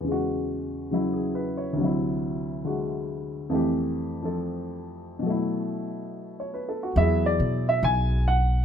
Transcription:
0.01 grand piano E2 C#3
0.08 grand piano G#3 F#4
0.91 grand piano C#3 F#3 E4
1.14 grand piano G#4
1.35 grand piano B4
1.57 grand piano C#5
1.73 grand piano D2 C3
1.81 grand piano F#3 E4
2.65 grand piano D3 G#3 F#4
3.50 grand piano F2 E3 A3
3.55 grand piano G4
4.22 grand piano F3 C4 A4
5.19 grand piano B2 F#3
5.26 grand piano A3 E4
6.40 grand piano C#5
6.54 grand piano B4
6.69 grand piano A4
6.83 grand piano F#4
6.96 upright bass E2, grand piano F#3 B3 E4 G#4 E5
7.26 grand piano D5
7.40 upright bass B2
7.69 grand piano E5
7.83 upright bass B1, grand piano G#5
8.28 grand piano F#5

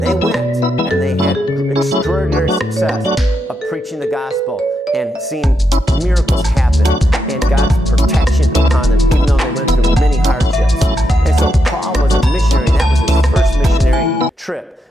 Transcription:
Already playing: tonewheel organ E2
0.06 tonewheel organ B3 E4, marimba C#5
0.21 tonewheel organ E3 G#3 B3 E4
0.34 tonewheel organ B2, marimba D5, cross-stick
0.62 tonewheel organ B3 E4, marimba E5
0.78 tonewheel organ E3 G#3 B3 E4
0.91 tonewheel organ F#2, marimba A4
1.19 tonewheel organ F#3 A3 C#4 E4
1.35 marimba G#4
1.48 tonewheel organ C#3
1.75 tonewheel organ C#4 E4, marimba G#4
1.91 tonewheel organ F#3 A3 C#4 E4
2.04 tonewheel organ D2, marimba A4
2.32 tonewheel organ D4 F#4, marimba B4
2.48 tonewheel organ F#3 A3 D4 F#4
2.61 tonewheel organ A2, cross-stick
2.77 marimba C#5
2.89 tonewheel organ D4 F#4, cross-stick
3.05 tonewheel organ F#3 A3 D4 F#4, marimba D5
3.17 marimba B4, kick, snare
3.61 marimba A4
4.02 marimba A4
4.31 marimba B4
4.59 marimba C#5
4.87 marimba D5
5.15 marimba E5
5.44 sub bass F#1, ambient pad F#3 A3, kick, high woodblock, shaker
5.60 shaker
5.72 tonewheel organ C#4 E4, closed hi-hat, cabasa, shaker
5.87 sub bass A1, tonewheel organ F#3 A3 C#4 E4, kick, shaker
6.00 shaker
6.16 shaker
6.28 sub bass A1, tonewheel organ F#3 A3 C#4 E4, kick, closed hi-hat, cabasa, shaker
6.44 high woodblock, shaker
6.57 sub bass D2, kick, shaker
6.73 shaker
6.85 tonewheel organ F#3 A3 D4 F#4, closed hi-hat, cabasa, high woodblock, shaker
7.01 sub bass C#2, kick, shaker
7.13 cross-stick, clap, high woodblock, shaker
7.29 shaker
7.41 sub bass G#1, tonewheel organ D4 F#4, cross-stick, closed hi-hat, cabasa, shaker
7.57 tonewheel organ F#3 A3 D4 F#4, shaker
7.70 sub bass A1, ambient pad E3 E4, kick, high woodblock, shaker
7.86 shaker
7.98 tonewheel organ C#4 E4, closed hi-hat, cabasa, shaker
8.14 sub bass C#2, tonewheel organ E3 A3 C#4 E4, kick, shaker
8.27 cross-stick, shaker
8.43 shaker
8.55 sub bass C#2, tonewheel organ E3 A3 C#4 E4, closed hi-hat, cabasa, shaker
8.71 cross-stick, high woodblock, shaker
8.83 sub bass E1, shaker
8.99 shaker
9.11 tonewheel organ E3 G#3 B3 E4, kick, closed hi-hat, cabasa, high woodblock, shaker
9.28 sub bass E1, kick, shaker
9.40 cross-stick, clap, high woodblock, shaker
9.56 shaker
9.68 sub bass E1, tonewheel organ B3 E4, closed hi-hat, cabasa, shaker
9.84 tonewheel organ E3 G#3 B3 E4, shaker
9.96 sub bass F#1, ambient pad F#3 A3, synth bell F#5, kick, high woodblock, shaker
10.12 shaker
10.24 tonewheel organ C#4 E4, closed hi-hat, cabasa, shaker
10.40 sub bass A1, tonewheel organ F#3 A3 C#4 E4, kick, shaker
10.53 synth bell E5, shaker
10.69 shaker
10.81 sub bass A1, tonewheel organ F#3 A3 C#4 E4, kick, closed hi-hat, cabasa, shaker
10.97 high woodblock, shaker
11.10 sub bass D2, synth bell F#5, kick, shaker
11.26 shaker
11.38 tonewheel organ F#3 A3 D4 F#4, closed hi-hat, cabasa, high woodblock, shaker
11.54 sub bass C#2, kick, shaker
11.66 cross-stick, clap, high woodblock, shaker
11.82 shaker
11.94 sub bass G#1, tonewheel organ D4 F#4, cross-stick, closed hi-hat, cabasa, shaker
12.10 tonewheel organ F#3 A3 D4 F#4, shaker
12.23 sub bass A1, ambient pad E4, synth bell B5, kick, high woodblock, shaker
12.39 shaker
12.51 tonewheel organ C#4 E4, closed hi-hat, cabasa, shaker
12.67 sub bass C#2, tonewheel organ E3 A3 C#4 E4, kick, shaker
12.79 synth bell A5, cross-stick, high woodblock, shaker
12.95 shaker
13.07 sub bass C#2, tonewheel organ E3 A3 C#4 E4, closed hi-hat, cabasa, shaker
13.24 cross-stick, high woodblock, shaker
13.36 sub bass E1, synth bell E5, kick, shaker
13.52 shaker
13.64 tonewheel organ E3 G#3 B3 E4, kick, closed hi-hat, cabasa, high woodblock, shaker
13.80 sub bass E1, kick, shaker
13.93 synth bell G#5
14.21 tonewheel organ B3 E4

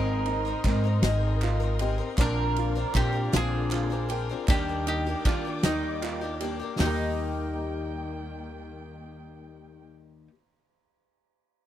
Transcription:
Already playing: upright bass G#1, twelve-string acoustic guitar G#3 C4 D#4 A#4, upright piano C4, mandolin A#4, string section A#4 D#5 A#5 C6
0.26 upright piano D#4, clap, ride, shaker
0.45 twelve-string acoustic guitar C4 D#4 A#4, shaker
0.64 upright bass G#2, twelve-string acoustic guitar G#3 C4 D#4 A#4, upright piano C4, kick, clap, ride
0.84 twelve-string acoustic guitar C4 D#4 A#4
1.02 upright bass G#1, twelve-string acoustic guitar G#3 C4 D#4 A#4, upright piano D#4, snare, ride, shaker
1.41 upright piano F4, clap, ride
1.60 twelve-string acoustic guitar C4 D#4 A#4, shaker
1.79 twelve-string acoustic guitar G#3 C4 D#4 A#4, upright piano G4, ride
1.98 twelve-string acoustic guitar C4 D#4 A#4
2.17 upright bass A#1, twelve-string acoustic guitar A#2 D3 F3 C4 D4 A#4, upright piano D4, mandolin A#4, string section D5 F5, kick, clap, ride, shaker
2.56 upright piano F4, ride, shaker
2.75 twelve-string acoustic guitar F3 C4 D4 A#4, shaker
2.94 upright bass A#2, twelve-string acoustic guitar F3 C4 D4 A#4, upright piano D4, mandolin G4, kick, clap, ride
3.12 twelve-string acoustic guitar F3 C4 D4 A#4
3.32 upright bass A#1, twelve-string acoustic guitar A#2 D3 F3 C4 D4 A#4, upright piano F4, mandolin G#4, snare, ride, shaker
3.71 upright piano F4, clap, ride
3.90 twelve-string acoustic guitar F3 C4 D4 A#4, shaker
4.09 twelve-string acoustic guitar F3 C4 D4 A#4, upright piano G5, ride
4.29 twelve-string acoustic guitar F3 C4 D4 A#4
4.48 upright bass D#2, twelve-string acoustic guitar D#3 G3 A#3 D4 G4, upright piano D4, mandolin G4, string section D5 G5 D6, kick, clap, ride, shaker
4.68 clap, shaker
4.87 upright piano D#4, mandolin G4, ride, shaker
5.06 twelve-string acoustic guitar A#3 D4 G4, shaker
5.25 upright bass D#3, twelve-string acoustic guitar G3 A#3 D4 G4, upright piano D4, mandolin F4, kick, clap, ride, shaker
5.45 twelve-string acoustic guitar A#3 D4 G4
5.63 upright bass D#2, twelve-string acoustic guitar D#3 G3 A#3 G4, upright piano D#4, mandolin D#4, snare, ride, shaker
6.02 upright piano F4, clap, ride, shaker
6.21 twelve-string acoustic guitar A#3 D4 G4, clap
6.40 twelve-string acoustic guitar G3 A#3 D4, upright piano G4, clap, ride
6.44 twelve-string acoustic guitar G4
6.60 twelve-string acoustic guitar A#3 D4 G4
6.77 upright bass D#2, twelve-string acoustic guitar D#3 G3, mandolin D#4, string section G5, snare, clap, open hi-hat, shaker
6.82 string section D#3 A#3, twelve-string acoustic guitar A#3 G4, upright piano G4
6.87 upright piano A#4
6.91 upright piano D#5

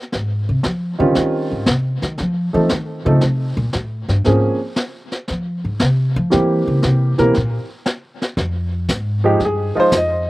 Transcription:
0.12 upright bass G#2, brush sweep, snare
0.49 upright bass C3
0.63 upright bass F3, snare
0.99 upright bass D3, grand piano D#3 G3 C4 C#4 F4
1.15 upright bass D#3, brush sweep, snare
1.52 upright bass G#2
1.66 upright bass C3, snare
2.02 upright bass D#3, snare
2.18 upright bass F3, brush sweep, snare
2.53 upright bass E3, grand piano F3 A3 C4 D#4 A4
2.69 upright bass D#3, snare
3.05 upright bass C#3, grand piano F3 A3 C4 D#4 A4
3.21 upright bass C3, brush sweep, snare
3.57 upright bass A#2
3.73 upright bass A2, snare
4.08 upright bass G2, snare
4.24 upright bass G#2, grand piano F3 A#3 C4 C#4 G#4, brush sweep, snare
4.76 snare
5.12 snare
5.28 upright bass F3, brush sweep, snare
5.65 upright bass G#2
5.79 upright bass C3, snare
6.16 upright bass F3
6.30 grand piano E3 G3 A#3 C4 G4, upright bass E3, brush sweep, snare
6.67 upright bass C#3
6.82 upright bass C3, snare
7.18 upright bass B2, grand piano E3 G3 A#3 C4 A#4, snare
7.34 upright bass A#2, brush sweep, snare
7.86 snare
8.22 snare
8.37 upright bass F2, brush sweep, kick, snare
8.89 upright bass G#2, kick, snare, hi-hat pedal
9.24 grand piano F3 G#3 D#4 G4
9.40 upright bass G2, brush sweep, kick, snare
9.45 grand piano G#4
9.75 grand piano F3 G#3 D#4 F4, muted upright bass stroke
9.80 grand piano C5
9.92 upright bass F2, kick, snare, hi-hat pedal
9.97 grand piano D#5

